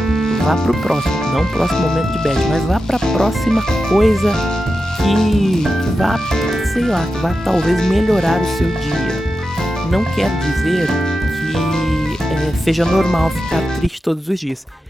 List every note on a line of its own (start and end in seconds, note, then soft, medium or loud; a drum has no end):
0.00 0.39 A3 loud
0.07 0.34 D2 medium
0.07 bombo low medium
0.07 high conga soft
0.07 long guiro medium
0.39 0.66 F2 loud
0.39 0.63 D4 medium
0.39 0.63 F4 medium
0.39 0.63 A4 medium
0.39 bombo rim medium
0.39 high conga medium
0.39 short guiro medium
0.57 short guiro medium
0.72 0.99 D2 medium
0.72 0.89 C5 medium
0.72 high conga soft
0.72 low conga medium
0.72 long guiro medium
0.89 1.05 D5 medium
1.05 1.32 D2 medium
1.05 1.28 D4 medium
1.05 1.29 F4 medium
1.05 1.29 A4 medium
1.05 1.22 C5 medium
1.05 bombo low medium
1.05 bombo rim medium
1.05 high conga medium
1.05 short guiro medium
1.22 1.38 D5 medium
1.22 bombo rim medium
1.22 short guiro medium
1.37 1.64 A1 loud
1.37 1.54 C5 medium
1.37 bombo low medium
1.37 high conga soft
1.37 long guiro medium
1.53 1.70 D5 medium
1.69 1.97 C2 loud
1.69 1.94 C4 medium
1.69 1.94 E4 medium
1.69 1.94 A4 medium
1.69 2.34 E5 loud
1.69 bombo rim medium
1.69 high conga medium
1.69 short guiro medium
1.88 short guiro medium
2.03 2.30 A1 medium
2.03 high conga soft
2.03 low conga medium
2.03 long guiro medium
2.35 2.63 A1 loud
2.35 2.59 C4 medium
2.35 2.59 E4 medium
2.35 2.60 G4 loud
2.35 bombo low medium
2.35 bombo rim medium
2.35 high conga medium
2.35 short guiro medium
2.53 short guiro medium
2.69 2.96 A1 medium
2.69 bombo low medium
2.69 high conga soft
2.69 long guiro medium
3.02 3.29 C2 loud
3.02 3.25 C4 medium
3.02 3.25 E4 medium
3.02 3.26 A4 loud
3.02 bombo rim medium
3.02 high conga medium
3.02 short guiro medium
3.18 short guiro medium
3.34 3.61 A1 medium
3.34 3.51 C5 medium
3.34 high conga soft
3.34 low conga medium
3.34 long guiro medium
3.50 3.67 D5 medium
3.67 3.94 A1 loud
3.67 3.91 C4 medium
3.67 3.91 E4 medium
3.67 3.84 C5 loud
3.67 3.91 C5 medium
3.67 bombo low medium
3.67 bombo rim medium
3.67 high conga medium
3.67 low conga medium
3.67 short guiro medium
3.84 4.00 D5 loud
3.84 short guiro medium
4.00 4.27 F1 loud
4.00 4.17 C5 medium
4.00 bombo low medium
4.00 high conga soft
4.00 long guiro medium
4.18 4.33 D5 medium
4.33 4.59 A1 loud
4.33 4.57 C4 medium
4.33 4.57 F4 medium
4.33 4.57 A4 medium
4.33 4.97 F5 medium
4.33 bombo rim medium
4.33 high conga medium
4.33 short guiro medium
4.50 short guiro medium
4.65 4.92 F1 medium
4.65 high conga soft
4.65 low conga medium
4.65 long guiro medium
4.98 5.26 F1 loud
4.98 5.22 C4 medium
4.98 5.22 F4 medium
4.98 5.22 A4 loud
4.98 bombo low medium
4.98 bombo rim medium
4.98 high conga medium
4.98 short guiro medium
5.15 bombo rim medium
5.15 short guiro medium
5.32 5.58 D2 loud
5.32 bombo low medium
5.32 high conga medium
5.32 long guiro medium
5.43 high conga medium
5.53 high conga medium
5.64 5.91 F2 loud
5.64 5.88 D4 medium
5.64 5.87 F4 medium
5.64 5.88 A4 medium
5.64 5.81 G5 loud
5.64 bombo rim medium
5.64 low conga loud
5.64 short guiro medium
5.82 short guiro medium
5.87 low conga loud
5.97 6.24 D2 medium
5.97 6.14 G5 medium
5.97 low conga medium
5.97 long guiro medium
6.09 low conga medium
6.16 6.31 D5 medium
6.30 6.57 D2 loud
6.30 6.54 D4 medium
6.30 6.54 F4 medium
6.30 6.54 A4 medium
6.30 6.46 A4 loud
6.30 6.47 C5 medium
6.30 bombo low medium
6.30 bombo rim medium
6.30 low conga medium
6.30 short guiro medium
6.41 low conga medium
6.47 6.78 G4 medium
6.47 6.63 A4 loud
6.47 bombo rim medium
6.47 short guiro medium
6.53 low conga medium
6.63 6.90 A1 medium
6.63 bombo low medium
6.63 high conga soft
6.63 long guiro medium
6.80 6.98 F4 medium
6.80 high conga medium
6.96 7.22 C2 medium
6.96 7.19 C4 medium
6.96 7.20 E4 medium
6.96 7.05 E4 medium
6.96 7.20 A4 medium
6.96 bombo rim medium
6.96 high conga medium
6.96 short guiro medium
7.13 7.21 D4 medium
7.13 short guiro medium
7.29 7.55 A1 medium
7.29 7.63 E4 medium
7.29 bombo low medium
7.29 high conga soft
7.29 low conga medium
7.29 long guiro medium
7.61 7.88 A1 medium
7.61 7.85 C4 medium
7.61 7.85 E4 medium
7.61 7.79 G4 medium
7.61 7.85 A4 medium
7.61 bombo rim medium
7.61 high conga medium
7.61 short guiro medium
7.78 8.96 A4 medium
7.78 short guiro medium
7.94 8.21 A1 medium
7.94 bombo low medium
7.94 high conga soft
7.94 long guiro medium
8.11 high conga medium
8.26 8.53 C2 medium
8.26 8.50 C4 medium
8.26 8.50 E4 medium
8.26 8.50 A4 medium
8.26 bombo rim medium
8.26 high conga medium
8.26 short guiro medium
8.43 short guiro medium
8.59 8.86 A1 medium
8.59 bombo low medium
8.59 high conga soft
8.59 low conga medium
8.59 long guiro medium
8.76 bombo rim medium
8.91 9.18 A1 medium
8.91 9.15 C4 medium
8.91 9.15 E4 medium
8.91 9.10 G4 medium
8.91 9.16 A4 medium
8.91 bombo rim medium
8.91 high conga medium
8.91 short guiro medium
9.09 9.43 A4 medium
9.09 short guiro medium
9.25 9.51 F1 medium
9.25 bombo low medium
9.25 high conga soft
9.25 long guiro medium
9.43 9.58 B4 medium
9.57 9.83 A1 medium
9.57 9.81 C4 medium
9.57 9.81 F4 medium
9.57 9.81 A4 medium
9.57 9.75 C5 loud
9.57 bombo rim medium
9.57 high conga medium
9.57 short guiro medium
9.75 9.83 D5 medium
9.75 short guiro medium
9.90 10.17 F1 medium
9.90 10.25 C5 medium
9.90 bombo low medium
9.90 high conga soft
9.90 low conga medium
9.90 long guiro medium
10.06 bombo rim medium
10.06 high conga medium
10.23 10.49 C2 medium
10.23 10.47 C4 medium
10.23 10.47 F4 medium
10.23 10.47 A4 medium
10.23 10.41 A4 medium
10.23 bombo rim medium
10.23 high conga medium
10.23 short guiro medium
10.41 11.52 G4 loud
10.41 short guiro medium
10.56 10.83 D2 medium
10.56 bombo low medium
10.56 high conga soft
10.56 long guiro medium
10.73 high conga medium
10.88 11.15 F2 medium
10.88 11.11 D4 medium
10.88 11.12 F4 medium
10.88 11.12 A4 medium
10.88 bombo rim medium
10.88 high conga medium
10.88 short guiro medium
11.05 short guiro medium
11.22 11.48 D2 medium
11.22 bombo low medium
11.22 high conga soft
11.22 low conga medium
11.22 long guiro medium
11.54 11.70 G1 medium
11.54 11.77 D4 medium
11.54 11.78 F4 medium
11.54 11.78 B4 medium
11.54 11.71 D5 medium
11.54 bombo rim medium
11.54 high conga medium
11.54 low conga medium
11.54 short guiro medium
11.70 11.85 A1 medium
11.70 12.06 C5 medium
11.70 short guiro medium
11.87 12.14 A1 medium
11.87 bombo low medium
11.87 high conga soft
11.87 long guiro medium
12.06 12.13 B4 medium
12.19 12.46 C2 medium
12.19 12.43 C4 medium
12.19 12.43 E4 medium
12.19 12.43 A4 medium
12.19 12.37 A4 medium
12.19 bombo rim medium
12.19 high conga medium
12.19 short guiro medium
12.36 12.44 G4 medium
12.36 short guiro medium
12.53 12.79 A1 medium
12.53 bombo low medium
12.53 high conga soft
12.53 low conga medium
12.53 long guiro medium
12.85 13.12 A1 medium
12.85 13.09 C4 medium
12.85 13.09 E4 medium
12.85 13.09 C5 medium
12.85 13.01 D5 loud
12.85 bombo low medium
12.85 bombo rim medium
12.85 high conga medium
12.85 short guiro medium
13.01 13.32 C5 medium
13.01 short guiro medium
13.18 13.45 A1 medium
13.18 bombo low medium
13.18 high conga soft
13.18 low conga medium
13.18 long guiro medium
13.35 13.52 B4 medium
13.35 high conga medium
13.51 13.77 C2 loud
13.51 13.74 C4 medium
13.51 13.74 E4 medium
13.51 13.74 G4 medium
13.51 13.66 A4 medium
13.51 bombo rim medium
13.51 high conga medium
13.51 short guiro medium
13.68 13.76 G4 medium
13.68 short guiro medium